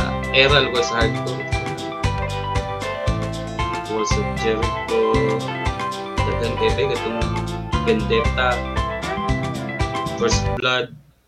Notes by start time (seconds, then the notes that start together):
Already playing: C2 C3
0.00 G3 C4 G4 C5
0.23 E4 E5, closed hi-hat
0.37 E5
0.48 E3 G3 E4 A4 C6, kick, cross-stick, shekere
0.63 E5
0.74 E3 E4 G4 D6, cross-stick, closed hi-hat, shekere
0.89 C6
1.00 G2 C3 E4 E5, kick, shekere
1.14 D6, cross-stick
1.27 C4, closed hi-hat, shekere
1.40 E5
1.52 B2 E3 E4 G4 G5, kick, shekere
1.66 cross-stick
1.78 A2, closed hi-hat, shekere
1.92 D6
2.04 G1 G2 G3 B3 D4 G4 B4 B5, kick, cross-stick, shekere
2.17 D5, kick
2.22 A3 C5
2.28 G3 G4 B4, closed hi-hat, shekere
2.44 B5
2.55 G3 B3 G4 B4 D5, kick, cross-stick, shekere
2.68 D6
2.80 A3 G4 A4 C5, cross-stick, closed hi-hat, shekere
2.95 D5
3.06 A1 A2 C4 D6, kick, shekere
3.22 cross-stick
3.33 D4, closed hi-hat, shekere
3.47 F4
3.59 A2 F3 F4 A4 C6, kick, shekere
3.73 cross-stick
3.84 B2, closed hi-hat, shekere
3.99 C6
4.10 C2 C3 G3 C4 G4 C5 D6, kick, cross-stick, shekere
4.36 E3 E4 G4 E5, closed hi-hat, shekere
4.51 D6
4.62 E3 G3 E4 A4 C6, kick, cross-stick, shekere
4.77 E5
4.88 G3 G4 B4 D6, cross-stick, closed hi-hat, shekere
5.03 C6
5.14 G2 C3 G3 E4 G4 C5 E5, kick, shekere
5.29 muted clean electric guitar stroke, cross-stick
5.40 C4, closed hi-hat, shekere
5.48 F3 F4 A4
5.55 E5
5.65 G3 G4 B4 D6, kick, shekere
5.69 G3
5.80 C6, cross-stick
5.92 E4, closed hi-hat, shekere
6.06 D6
6.17 G1 G2 D4 G4 C5 B5, kick, cross-stick, shekere
6.21 G3
6.32 D5, kick
6.43 G4, closed hi-hat, shekere
6.57 G3 G4 B4 B5
6.68 B3 D5, kick, cross-stick, shekere
6.84 D6
6.94 F3 F4 G4 A4, cross-stick, closed hi-hat, shekere
7.10 D5
7.21 A1 A2 C4 D6, kick, shekere
7.36 cross-stick
7.47 F4, closed hi-hat, shekere
7.73 D2 A2 F3 F4 B4 C6, kick, shekere
7.88 cross-stick
7.99 C2 B2, closed hi-hat, shekere
8.12 C6
8.18 B3 D5
8.24 C2 C3 G3 C4 G4 C5 D6, kick, cross-stick, shekere
8.51 E4 E5, closed hi-hat, shekere
8.65 D6
8.76 E3 G3 E4 A4 C6, kick, cross-stick, shekere
8.91 E5
9.02 E3 E4 G4 D6, cross-stick, closed hi-hat, low conga, shekere
9.17 C6, high conga
9.28 G2 C3 E4 E5, kick, shekere
9.43 D6, cross-stick, low conga
9.54 D3 C4, closed hi-hat, high conga, shekere
9.61 F4
9.69 E5
9.79 B2 E3 E4 G4 D6, kick, shekere
9.94 C6, cross-stick
10.06 A2, closed hi-hat, low conga, shekere
10.20 D6, high conga
10.31 G1 G2 G3 B3 G4 B4, muted clean electric guitar stroke, kick, cross-stick, shekere
10.36 D4 G4
10.45 D5, kick